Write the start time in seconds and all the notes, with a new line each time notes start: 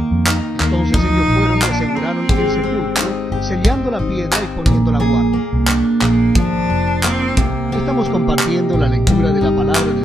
Already playing: D#3 A#3 D#4 A#4
0.11 F2
0.27 D#4, clap
0.60 D#2 A#3 A#4, clap
0.94 D2 F3 D#4, kick
1.28 A#1
1.62 A#3 D4, clap
1.95 C4 A#4
2.29 G#1 G#3 G4, kick
2.63 C4
2.97 D#4, clap
3.32 G1 G4
3.65 C4, kick
3.99 G#1 D#4
4.32 C4, clap
4.66 A#1 A#2, kick
5.00 A#2 G#4
5.33 A#3
5.53 C2
5.68 D4, clap
6.01 A#1 A#3 G#4, clap
6.35 G#1 F3 D4, kick
6.69 F1 D4
7.03 A#3 C4, clap
7.37 C2 C3 A#3, kick
7.72 C3 G4
8.06 A#3
8.39 D#4, clap
8.73 A#1 G4
9.07 G3, kick
9.41 G1 D#4
9.75 A#3, clap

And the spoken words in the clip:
Entonces ellos fueron y aseguraron el sepulcro, sellando la piedra y poniendo la guardia. Estamos compartiendo la lectura de la palabra de